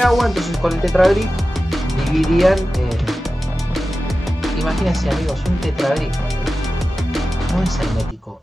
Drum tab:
CC |x---------------|----------------|----------------|----------------|
HH |x-x-x-x-x-x-x-x-|x-x-x-x-x-x-x-x-|x-x-x-x-x-x-x-x-|x-x-x-x-x-x-x-x-|
SD |--o-oo------o-o-|--o-oo-o-o-oo---|--o-oo------o-o-|--o-oo-o-o-oo---|
BD |o-o-------------|o-o----------o--|o-o-------------|o-o----------o--|

CC |----------------|----------------|
HH |x-x-x-x-x-x-x-x-|x-x-x-x-x-x-x-x-|
SD |--o-oo------o-o-|--o-oo-o-o-oo---|
BD |o-o-------------|o-o----------o--|